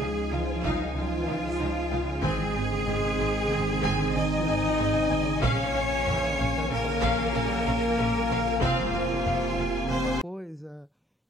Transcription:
Already playing: sub bass C#2, trombone section F3 D#4, french horn section G#3, analog synth pad G#3 C#4 F4 D#5, cello section G#4, violin section G#5
0.00 double bass section C#2, viola section D#4, violin section F5
0.32 double bass section C#2, french horn section F3, viola section D#4, cello section F4, violin section F5
0.64 double bass section C#2, viola section D#4, violin section F5, taiko
0.81 french horn section D#3, cello section D#4
0.96 double bass section C#2, french horn section F3, viola section D#4, cello section F4, violin section F5
1.27 double bass section C#2, viola section D#4, violin section F5
1.59 double bass section C#2, viola section D#4, violin section F5
1.91 double bass section C#2, viola section D#4, violin section F5
2.22 double bass section G#1, sub bass G#1, trombone section D#3 C4, analog synth pad G#3 C4 G#4, french horn section G#3, viola section C4, cello section G#4, violin section G#5, taiko
2.55 double bass section G#1, viola section C4, violin section G#5
2.87 double bass section G#1, viola section C4, violin section G#5, taiko low-mid
3.19 double bass section G#1, viola section C4, violin section G#5
3.51 double bass section G#1, viola section C4, violin section G#5
3.83 double bass section G#1, viola section C4, violin section G#5, taiko
4.15 double bass section G#1, viola section C4, french horn section D#4, cello section D#5, violin section G#5
4.47 double bass section G#1, viola section C4, violin section G#5
4.78 double bass section G#1, viola section C4, violin section G#5
5.10 double bass section G#1, viola section C4, violin section G#5
5.42 sub bass A#1, double bass section A#1, trombone section C#3 A#3, analog synth pad F3 C#4 F5, french horn section C#4, viola section C#4, cello section C#5, violin section F5, taiko
5.75 double bass section A#1, viola section C#4, violin section F5
6.06 double bass section A#1, viola section C#4, violin section F5, taiko low-mid
6.38 double bass section A#1, viola section C#4, violin section F5
6.69 double bass section A#1, french horn section A#3, viola section C#4, cello section A#4, violin section F5
7.02 double bass section A#1, viola section C#4, violin section F5, taiko
7.34 double bass section A#1, viola section C#4, violin section F5
7.66 double bass section A#1, viola section C#4, violin section F5
7.99 double bass section A#1, viola section C#4, violin section F5
8.30 double bass section A#1, viola section C#4, violin section F5
8.61 sub bass F1, double bass section F1, trombone section C3, french horn section F3, analog synth pad C4 F4, viola section C4, cello section F4, violin section F5 G#5, taiko, riser
8.93 double bass section F1, viola section C4, violin section F5
9.25 double bass section F1, viola section C4, violin section F5, taiko low-mid
9.57 double bass section F1, viola section C4, violin section F5
9.89 double bass section F1, french horn section C4, viola section C4, cello section C5, violin section F5

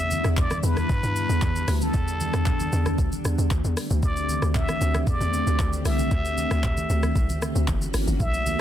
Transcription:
Already playing: log drum bass E2, string machine D3 G3 B3 E4, muted trumpet E5
0.11 high conga, shaker
0.24 log drum bass E2, cross-stick, shaker
0.37 muted trumpet D5, kick, clap, low conga, shaker
0.51 cross-stick, high conga, shaker
0.63 log drum bass E2, muted trumpet B4, shaker
0.77 cross-stick, high conga, shaker
0.89 log drum bass G2, kick, low conga, shaker
1.03 log drum bass G2, high conga, shaker
1.16 shaker
1.29 log drum bass E2, shaker
1.42 log drum bass E2, kick, clap, high conga, shaker
1.56 shaker
1.68 log drum bass D2, cross-stick, open hi-hat, shaker
1.81 muted trumpet A4, high conga, shaker
1.94 log drum bass E2, string machine D4, kick, low conga, shaker
2.08 shaker
2.20 high conga, shaker
2.34 log drum bass E2, cross-stick, shaker
2.46 kick, clap, low conga, shaker
2.60 high conga, shaker
2.73 log drum bass E2, shaker
2.86 cross-stick, high conga, shaker
2.98 log drum bass D2, kick, low conga, shaker
3.12 high conga, shaker
3.25 log drum bass E2, cross-stick, high conga, shaker
3.38 log drum bass E2, shaker
3.51 log drum bass D2, kick, clap, high conga, shaker
3.64 log drum bass E2, shaker
3.76 string machine A3 C4 G4, cross-stick, open hi-hat, shaker
3.90 log drum bass D2, high conga, shaker
4.03 log drum bass D2, muted trumpet D5, kick, low conga, shaker
4.17 shaker
4.29 high conga, shaker
4.42 log drum bass D2, cross-stick, shaker
4.55 muted trumpet E5, kick, clap, low conga, shaker
4.69 cross-stick, high conga, shaker
4.81 log drum bass D2, shaker
4.95 cross-stick, high conga, shaker
5.07 log drum bass E2, muted trumpet D5, kick, low conga, shaker
5.20 log drum bass E2, high conga, shaker
5.33 shaker
5.47 log drum bass D2, shaker
5.59 log drum bass D2, kick, clap, high conga, shaker
5.73 shaker
5.85 log drum bass C2, muted trumpet E5, cross-stick, open hi-hat, shaker
5.99 high conga, shaker
6.11 log drum bass D2, kick, low conga, shaker
6.25 shaker
6.38 high conga, shaker
6.51 log drum bass D2, cross-stick, shaker
6.64 kick, clap, low conga, shaker
6.77 high conga, shaker
6.90 log drum bass D2, shaker
7.03 cross-stick, high conga, shaker
7.16 log drum bass C2, kick, low conga, shaker
7.29 log drum bass D2, high conga, shaker
7.42 cross-stick, shaker
7.55 log drum bass D2, shaker
7.67 log drum bass F#1, string machine E3 A#3 C#4 F#4, kick, clap, high conga, shaker
7.82 shaker
7.94 log drum bass G1, cross-stick, open hi-hat, shaker
8.07 log drum bass G1, high conga, shaker
8.20 log drum bass B1, string machine D3 A3 B3 F#4, muted trumpet E5, kick, low conga, shaker
8.34 shaker
8.46 high conga, shaker

